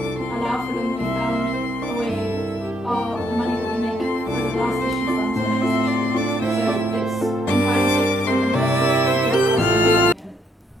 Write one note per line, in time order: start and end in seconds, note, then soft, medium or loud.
0.00 0.19 C2 soft
0.00 1.03 F2 soft
0.00 0.20 C4 soft
0.00 0.20 D4 medium
0.00 0.21 F4 soft
0.00 0.21 A4 soft
0.00 0.44 A4 medium
0.00 0.18 D6 medium
0.19 0.70 C4 soft
0.19 0.99 C4 medium
0.19 0.70 F4 soft
0.19 0.70 A4 soft
0.19 0.98 C6 medium
0.44 0.52 D5 medium
0.72 0.98 C4 soft
0.72 0.98 F4 soft
0.72 0.98 A4 soft
0.72 0.98 C5 soft
0.99 1.27 C2 soft
0.99 1.83 C4 medium
0.99 1.53 E5 medium
0.99 1.84 C6 medium
1.28 1.79 C4 soft
1.28 1.79 E4 soft
1.28 1.79 A#4 soft
1.53 1.61 C5 medium
1.80 2.07 C4 soft
1.80 2.10 D4 medium
1.80 2.07 E4 soft
1.80 2.07 A#4 soft
1.80 2.09 D6 medium
2.08 2.36 G2 soft
2.08 2.63 E4 medium
2.08 2.61 A4 medium
2.08 2.62 E6 medium
2.36 2.86 C4 soft
2.36 2.87 E4 soft
2.36 2.87 A#4 soft
2.61 2.89 G4 medium
2.89 2.98 G3 medium
2.89 3.15 C4 soft
2.89 3.16 E4 soft
2.89 3.19 A#4 medium
2.89 3.16 A#4 soft
2.89 3.16 G5 medium
3.17 3.45 F2 medium
3.17 4.03 A3 medium
3.17 4.27 A4 medium
3.17 3.99 A5 medium
3.45 3.96 C4 soft
3.45 3.97 F4 soft
3.45 3.97 A4 soft
4.00 4.24 C4 soft
4.00 4.29 C4 medium
4.00 4.25 F4 soft
4.00 4.25 A4 soft
4.00 4.27 C6 medium
4.27 4.53 C2 medium
4.27 4.54 D4 medium
4.27 4.80 A4 medium
4.27 4.54 D6 medium
4.54 5.04 C4 soft
4.54 5.34 C4 medium
4.54 5.05 F4 soft
4.54 5.05 A4 soft
4.54 5.35 C6 medium
4.81 4.89 C5 medium
5.07 5.33 C4 soft
5.07 5.33 F4 soft
5.07 5.33 A4 soft
5.07 5.15 D5 medium
5.35 5.62 A2 medium
5.35 6.18 C4 medium
5.35 5.63 C5 medium
5.35 6.18 C6 medium
5.61 6.11 C4 soft
5.61 6.12 F4 soft
5.61 6.12 A4 medium
5.61 5.89 E5 medium
5.88 6.40 D5 medium
6.14 6.39 C4 soft
6.14 6.42 D4 medium
6.14 6.39 F4 medium
6.14 6.39 A4 medium
6.14 6.41 D6 medium
6.41 6.68 A2 medium
6.41 6.95 E4 medium
6.41 6.49 C5 medium
6.41 6.94 E6 medium
6.66 7.17 C4 medium
6.66 7.17 F4 soft
6.66 7.17 A4 soft
6.66 6.76 D5 medium
6.94 7.23 C5 medium
7.21 7.46 C4 medium
7.21 7.46 F4 medium
7.21 7.47 A4 medium
7.21 7.46 A4 medium
7.47 7.74 G2 medium
7.47 8.24 D4 loud
7.47 7.76 A#4 medium
7.47 8.28 D6 loud
7.74 8.24 C4 medium
7.74 8.24 G4 medium
7.74 8.24 A#4 medium
7.74 8.01 C5 medium
7.99 8.29 A#4 medium
8.27 8.52 C4 medium
8.27 8.54 C4 medium
8.27 8.52 G4 medium
8.27 8.52 A#4 medium
8.27 8.54 C5 medium
8.27 8.56 C6 medium
8.53 8.80 C3 medium
8.53 9.35 E4 loud
8.53 9.08 D5 medium
8.53 9.35 E6 loud
8.80 9.30 C4 medium
8.80 9.30 G4 medium
8.80 9.30 A#4 medium
9.06 9.34 C5 medium
9.32 9.57 C4 medium
9.32 9.57 G4 medium
9.32 9.59 G4 medium
9.32 9.58 A#4 medium
9.32 9.59 G6 loud
9.58 9.84 A1 medium
9.58 10.12 F4 loud
9.58 10.12 A4 medium
9.58 10.12 F6 loud
9.85 10.12 C4 medium
9.85 10.12 F4 medium
9.85 10.12 A4 medium